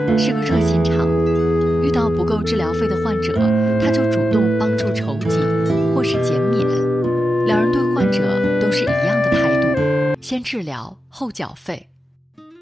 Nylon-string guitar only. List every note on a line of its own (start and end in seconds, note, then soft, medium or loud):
0.00 0.50 D3 soft
0.08 0.52 A3 soft
0.08 0.52 F4 soft
0.49 3.29 E2 soft
0.49 3.30 E3 soft
0.49 3.31 E4 soft
3.35 6.10 A2 soft
3.82 4.59 E4 soft
4.31 5.06 A3 soft
4.80 5.53 E4 soft
5.25 5.97 E3 soft
5.70 6.15 E4 soft
6.14 8.83 B2 soft
6.59 7.32 D4 soft
7.04 7.80 B3 soft
7.52 8.27 D4 soft
8.00 8.71 G3 soft
8.44 8.87 D4 soft
8.87 9.72 C3 soft
9.31 9.72 C4 soft
9.31 9.72 E4 soft
9.77 10.14 D3 soft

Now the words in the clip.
是个热心肠，遇到不够治疗费的患者，他就主动帮助筹集或是减免。两人对患者都是一样的态度，先治疗后缴费。